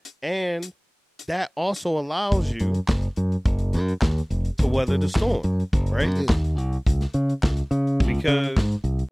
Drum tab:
HH |x---x---x---x---|xxxx-xxxxxxx-xxx|xxxx-xxxxxxx-xxx|xxxx-xxxxxxx-xxx|
CP |----------------|----x-------x---|----x-------x---|----x-------x---|
SD |----------------|----o-------o---|----o-------o---|-o--o-------o---|
BD |----------------|o---o---o---o---|o---o---o---o---|o---o---o---o---|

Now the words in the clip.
And that also allows you to weather the storm, right? Yeah, Because